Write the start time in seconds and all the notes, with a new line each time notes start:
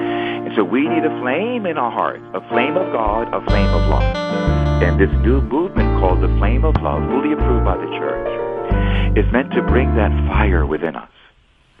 Already playing: A#2 A#3 D4 F4 A4
0.85 A#2 A#3 D4 F4
2.50 A#2 A#3 D4 A4
2.81 D5
3.15 A5
3.47 G1 G2 F3 D4 A4
3.51 B4
4.00 C4
4.14 D4
4.29 G2 F3 A4 B4
4.45 D2 D3 A3 E4 F4
4.65 D4
5.12 C2
5.76 A1 A2 A3 D4 G4
6.10 A1
6.75 D2
6.92 A2 A3 D4 G4
7.07 A2 A3 D4 A4
7.38 A#1 A#2 A#3 D4 A4
7.75 G4 A#4
7.91 F4 A4
8.05 A#4 C#5
8.26 A#4 D5
8.39 G4 A#4
8.56 F4 A4
8.69 G1 G2 F3 A4 B4
9.51 G2 F3 A4 B4
9.67 D2 D3 A3 E4 F4
10.34 C2